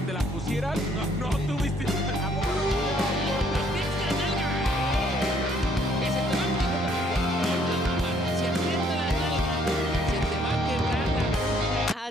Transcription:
Already playing: F2 C3
0.18 G1 G2 D3, kick, closed hi-hat
0.47 G2 D3, closed hi-hat
0.74 G2 E3, snare, closed hi-hat
1.01 G2 E3, closed hi-hat
1.30 G1 G2 D3, kick, closed hi-hat
1.58 G1 G2 D3, kick, closed hi-hat
1.85 G2 D3 F5, snare, closed hi-hat
2.14 G2 D3 G5, closed hi-hat
2.41 G1 G2 D3 G3 A#3 D4 G4 D5, kick, crash
2.68 G1 G3 A#3 D4 G4 F5, kick, open hi-hat
2.97 G3 A#3 D5, snare, open hi-hat
3.25 G3 A#3 D4 G4 C5, open hi-hat
3.41 G1, kick
3.53 G1 G2 D3 G3 A#3 D4 G4, kick, open hi-hat
3.80 G3 A#3 D4 G4 D5, open hi-hat
3.97 snare
4.08 G3 A#3 D4 G4 F5, snare, open hi-hat
4.36 G3 A#3 D4 G4 G5, open hi-hat
4.64 C2 C3 D#3 G3 C4 D#4 G4 D#5, kick, open hi-hat
4.91 C2 C4 D#4 G4 F5, kick, open hi-hat
5.18 G3 C4 D#4 D#5, open hi-hat
5.22 G4, snare
5.46 G3 D#4 G4 C5, open hi-hat
5.50 C4
5.63 A1, kick
5.76 C2 C3 G3 C4 D#4 G4, kick, open hi-hat
6.02 C4 D#5, open hi-hat
6.28 G3 F5
6.32 C4 D#4 G4, snare, open hi-hat
6.56 F2 C3 F3 A3 C4 G4 G5
6.60 F2 A3 C4 F4 G4 C5, kick, open hi-hat
6.87 F2 F3 A3 C4 F4 G4 A4, open hi-hat
7.11 G4 F5
7.15 F2 F4 A4, kick, open hi-hat
7.39 A3 D#5
7.43 F4 G4 A4, snare, open hi-hat
7.67 G4 C5
7.71 C4 F4, open hi-hat
7.85 F2, kick
7.97 F2 F3 G3 A3 C4 F4 G4 C5, kick, open hi-hat
8.24 F4 G4 D#5, open hi-hat
8.29 C4
8.52 A3 C4 F4 G4 C5 F5, snare, open hi-hat
8.80 C4 F4 G4 A4 G5, open hi-hat
9.08 D#2 D#3 G3 A#3 D#4 G4 A#4 D#5 F5, kick, open hi-hat
9.12 G4
9.36 D#2 A#3 D#4 G4, kick, open hi-hat
9.64 G3 A#3 D#4 G4 A#4, snare, open hi-hat
9.83 D#5
9.92 G3 A#3 D#4 G4, kick, open hi-hat
10.09 C2, kick
10.20 D#2 D#3 G3 A#3 D#4 G4 A#4 G5, kick, snare
10.47 A#3 D#4 G4, high tom
10.76 G3 A#3 D#4 G4 A#4, mid tom
10.93 mid tom
11.04 A1 A3 A#3 B3 D#4 G4, floor tom
11.10 C4 D4
11.15 E4 F4
11.20 G4 A4, floor tom
11.28 B4 C5
11.32 G#1 G#2 D#3 G#3 C4 D#4 G#4 C5 D5 D#5, kick, crash
11.62 G#3 C4 D#4 F5
11.88 G#2 D#3 G#3 C4 D#4 G#4 C5, snare, clap

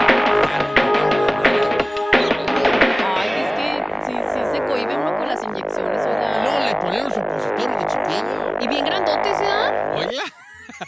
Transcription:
Already playing: G#1 G#3 D#4 G#4
0.01 snare
0.09 snare, closed hi-hat, ride
0.18 snare
0.26 snare, closed hi-hat, ride
0.43 G#1, kick, closed hi-hat, ride
0.60 kick, closed hi-hat, ride
0.77 G#1, snare, closed hi-hat, ride
0.94 G#1, snare, closed hi-hat, open hi-hat
1.11 snare, closed hi-hat, ride
1.28 kick, closed hi-hat, ride
1.45 B1, snare, closed hi-hat, ride
1.54 snare
1.62 closed hi-hat, ride
1.71 snare
1.80 kick, closed hi-hat, ride
1.97 closed hi-hat, ride
2.14 A1, snare, closed hi-hat, ride
2.31 kick, snare, closed hi-hat, ride
2.48 B1, snare, closed hi-hat, ride
2.56 snare, ride
2.65 snare, closed hi-hat, ride, zap
2.73 snare, ride
2.82 snare, closed hi-hat, ride
2.90 snare
2.99 snare, closed hi-hat
3.16 G#1 G#3 D#4 G#4, crash, impact
8.61 G#1 F#4

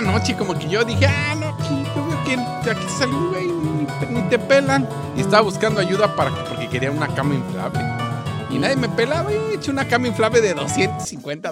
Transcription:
0.03 F#2 F#3 C#4 E4 A#4 C#5 F#5, pandeiro
0.17 F#3 C#5 F#5, pandeiro
0.22 A#4
0.29 C#4 E4 A#4, muted cavaquinho stroke, pandeiro
0.41 C#4 E4 A#4 C#5 F#5, pandeiro
0.55 C#3, pandeiro
0.69 C#4 E4 A#4 C#5 F#5, pandeiro
0.80 E4 A#4 C#5 F#5, pandeiro
0.93 G2 A#4 C#5 F#5, pandeiro
1.07 A2 A3 C#4 E4 A4 B4 C#5 A5, pandeiro
1.21 pandeiro
1.32 muted cavaquinho stroke, pandeiro
1.43 B4 C#5 A5, pandeiro
1.58 A2 E3 C#4 E4 B4 E5, pandeiro
1.72 B4 C#5 A5, pandeiro
1.83 A4 B4 C#5 D5 A5, pandeiro
1.95 B4 C#5 A5, pandeiro
2.10 B2 B3 D4 F#4 B4 C#5 D5, pandeiro
2.24 B3 B4 E5, pandeiro
2.34 D4 F#4 C#5 F#5, muted cavaquinho stroke, pandeiro
2.45 B4 C#5 D5, pandeiro
2.61 F#3 E5, pandeiro
2.73 D4 F#4 B4 C#5 D5, pandeiro
2.85 D4 B4 C#5 D5, pandeiro
2.97 D3 B4 C#5 D5, pandeiro
3.11 E3 D4 E4 G4 B4 D5, pandeiro
3.25 pandeiro
3.37 muted cavaquinho stroke, pandeiro
3.48 G4 B4 D5, pandeiro
3.63 B2 C#3 G4 B4, pandeiro
3.77 G4 B4 D5, pandeiro
3.88 E4 G4 B4 D5 F#5, pandeiro
4.00 G4 B4 D5, pandeiro
4.14 F#3 C#4 E4 A4 C#5 F#5, pandeiro
4.28 F#3 A4 C#5 F#5, pandeiro
4.39 C#4 E4 A4, muted cavaquinho stroke, pandeiro
4.52 A4 C#5 F#5, pandeiro
4.66 C#3, pandeiro
4.80 C#4 E4 A4 C#5 F#5, pandeiro
4.90 E4 A4 C#5 F#5, pandeiro
5.03 D3 A4 C#5 F#5, pandeiro
5.17 G3 D4 E4 G4 B4 E5, pandeiro
5.31 pandeiro
5.42 muted cavaquinho stroke, pandeiro
5.53 D4 E4 G4 B4 E5, pandeiro
5.68 D3 G3 E5, pandeiro
5.82 G4 B4 E5, pandeiro
5.93 D4 E4 G4 B4 D5 E5, pandeiro
6.05 G4 B4 E5, pandeiro
6.19 E3 B3 F#4 B4 C#5 E5 F#5, pandeiro
6.33 E3 B4 D5 E5 F#5, pandeiro
6.45 E5, muted cavaquinho stroke, pandeiro
6.56 B3 F#4 B4 E5 F#5, pandeiro
6.71 B2, pandeiro
6.85 B4 E5 F#5, pandeiro
6.96 B3 F#4 B4 E5 F#5, pandeiro
7.08 F3 B4 E5 F#5, pandeiro
7.22 F#3 C#4 F#4 A#4 C#5 F#5, pandeiro
7.37 pandeiro
7.48 muted cavaquinho stroke, pandeiro
7.59 A#4 C#5 F#5, pandeiro
7.74 A#2 C#3 C#4 F#4 A#4 F#5, pandeiro
7.88 A#4 C#5 F#5, pandeiro
7.99 F#4 A#4 C#5 D5 F#5, pandeiro
8.11 A#4 C#5 F#5, pandeiro
8.26 A2 G3 C#4 E4 G4 A4 C#5 G5, pandeiro
8.39 A3 A4 C#5 G5, pandeiro
8.50 G3 C#4 E4, muted cavaquinho stroke, pandeiro
8.62 G3 C#4 E4 A4 C#5 G5, pandeiro
8.77 E3, pandeiro
8.90 G3 C#4 E4 A4 C#5 G5, pandeiro
9.01 G4 A4 C#5 G5, pandeiro
9.13 C#3 A4 C#5 G5, pandeiro
9.28 D3 F#3 A3 C#4 E4, pandeiro
9.43 pandeiro
9.53 F#3 A3 E4, pandeiro
9.65 A2, pandeiro
9.80 A2 D4, pandeiro
9.93 F#3 A3 E4, pandeiro
10.05 E4, pandeiro
10.17 F#3 A3 E4, pandeiro
10.31 D3 F#3 A3 D4 E4, pandeiro
10.45 pandeiro
10.56 F#3 A3 E4, pandeiro
10.68 A2 F#4, pandeiro
10.82 A2, pandeiro
10.97 F#3 A3 E4, pandeiro

